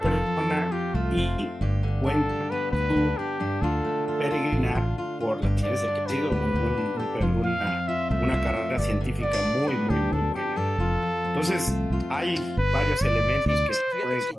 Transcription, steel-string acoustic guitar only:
\new Staff \with { instrumentName = "Steel-string acoustic guitar" } { \time 4/4 \key g \mixolydian \tempo 4 = 134 << { f'4 c'8 f'8 a8 c'8 c'8 g'8~ | g'8 d'8 g'8 b8 g'8 d'8 d'8 d'8 | f'4 f'8 f'8 d'8 f'8 f'8 f'8 | g'4 d'8 g'8 b8 g'8 d'8 g'8 |
f'4 c'8 f'8 a8 f'8 c'8 g'8~ | g'8 b16 d'16 g'8 b8 d'8 d'8 d'8 g'8 | f'4 c'8 f'8 a8 f'8 c'8 f'8 | r1 | } \\ { f,8 f2. g,8 | d2.~ d8 g,8 | d8 a2.~ a8 | g,8 d2.~ d8 |
f,8 f2. g,8 | d2.~ d8 g,8 | f,8 f2.~ f8 | r1 | } >> }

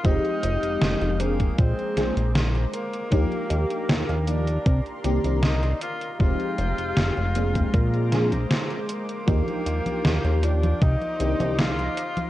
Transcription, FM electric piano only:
\new Staff \with { instrumentName = "FM electric piano" } { \time 4/4 \key ees \major \tempo 4 = 78 <f aes c' ees' g'>4. <f bes c' d' aes'>4 <f bes c' d' aes'>16 r4 r16 | <f bes d' ees' g'>4. <f bes d' ees' g'>16 r8. <ees bes c' d' g'>16 <ees bes c' d' g'>16 r4 | <f aes c' ees' g'>4. <f bes c' d' aes'>4 <f bes c' d' aes'>16 r4 r16 | <f bes d' ees' g'>4. <f bes d' ees' g'>16 r8. <ees bes c' d' g'>16 <ees bes c' d' g'>16 r4 | }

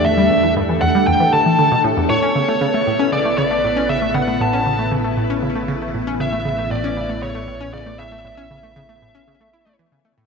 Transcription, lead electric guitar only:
\new Staff \with { instrumentName = "Lead electric guitar" } { \time 4/4 \key a \mixolydian \tempo 4 = 117 e''4 r8 fis''8 g''8 a''4 r8 | cis''2 d''8 d''4 e''8 | fis''8 a''4 r2 r8 | e''4 d''4 cis''4 d''8 e''8~ |
e''2. r4 | }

